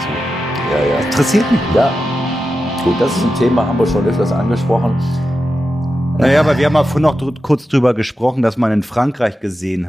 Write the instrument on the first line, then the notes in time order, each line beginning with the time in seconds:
overdriven electric guitar
Already playing: F2 C3 F3 A3 C4
0.13 C3 F3 A3 C4
0.36 F3 A3 C4
0.57 F2 C3 F3 A3 C4
0.97 C3 F3 A3 C4
1.19 F3 A3 C4
1.40 F2 C3 F3 A3 C4
1.61 F3 A3 C4
1.82 C3 F3 A3 C4
2.02 F3 A3 C4
2.24 F2 C3 F3 A3 C4
2.67 C3 F3 A3 C4
2.89 F3 A3 C4
3.09 F2 C3 F3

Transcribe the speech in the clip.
So, ja, ja. Es interessiert mich nicht. Ja, gut, das ist ein Thema, haben wir schon öfters angesprochen. Naja, aber wir haben auch vorhin noch kurz drüber gesprochen, dass man in Frankreich gesehen